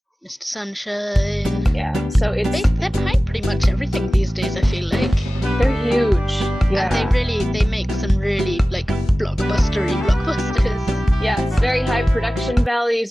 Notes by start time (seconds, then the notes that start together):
1.16 G1, kick, closed hi-hat, cabasa
1.45 B1 G3 B3 D4 G4, closed hi-hat, cabasa
1.65 D2, muted clean electric guitar stroke, kick, cross-stick, closed hi-hat, cabasa
1.94 G3 B3 D4 G4, closed hi-hat, cabasa
2.15 B1, kick, closed hi-hat, cabasa
2.44 G3 B3 D4 G4, closed hi-hat, cabasa
2.64 A1, kick, cross-stick, closed hi-hat, cabasa
2.93 F#1 G3 B3 D4 G4, closed hi-hat, cabasa
3.14 E1, kick, closed hi-hat, cabasa
3.43 G1 G3 B3 E4 G4, closed hi-hat, cabasa
3.63 B1, kick, cross-stick, closed hi-hat, cabasa
3.92 G3 B3 E4 G4, closed hi-hat, cabasa
4.13 A1, muted clean electric guitar stroke, kick, closed hi-hat, cabasa
4.42 G3 B3 E4 G4, closed hi-hat, cabasa
4.63 G1, kick, snare, cabasa
4.92 F#1 G3 B3 E4 G4, snare, cabasa
5.02 snare
5.13 G1, kick, crash
5.42 B1 G3 B3 D4 G4 B4, closed hi-hat
5.62 D2 A3 D4 A4, kick, cross-stick, closed hi-hat
5.91 G3 B3 D4 E4 G4, closed hi-hat
6.11 G1 G3 D4 G4, kick, closed hi-hat
6.40 G3 B3 D4 G4, closed hi-hat
6.61 A1, kick, cross-stick, closed hi-hat
6.90 F#1 E3 G3 B3 D4 E4 G4, closed hi-hat
7.11 E1, kick, closed hi-hat
7.39 A1 G3 B3 E4 G4, closed hi-hat
7.60 B1, kick, cross-stick, closed hi-hat
7.89 G3 B3 E4 G4, closed hi-hat
8.09 G1, muted clean electric guitar stroke, kick, closed hi-hat
8.38 G3 B3 E4 G4, closed hi-hat
8.59 E1, kick, cross-stick, closed hi-hat
8.88 F#1 G3 B3 E4 G4, open hi-hat
9.09 G1, kick, closed hi-hat
9.38 B1 G3 B3 D4 G4 B4, closed hi-hat
9.58 D2 A3 D4 A4, kick, cross-stick, closed hi-hat
9.88 G3 B3 D4 E4 G4, closed hi-hat
10.01 A3 F#4 A4
10.09 C2 B3 G4 B4, kick, closed hi-hat
10.37 G3 B3 D4 G4, closed hi-hat
10.51 G3 E4 G4
10.58 B1, kick, cross-stick, closed hi-hat
10.87 B1 G3 B3 D4 G4, closed hi-hat
11.08 C2 G3 E4 G4, kick, closed hi-hat
11.37 A1 G3 C4 E4 G4, closed hi-hat
11.49 F#3 D4 F#4
11.57 G1 E3 C4 E4, kick, cross-stick, closed hi-hat
11.86 G3 C4 E4 G4, closed hi-hat
12.07 A1, muted clean electric guitar stroke, kick, closed hi-hat
12.36 G3 C4 E4 G4, closed hi-hat
12.57 G1, kick, cross-stick, closed hi-hat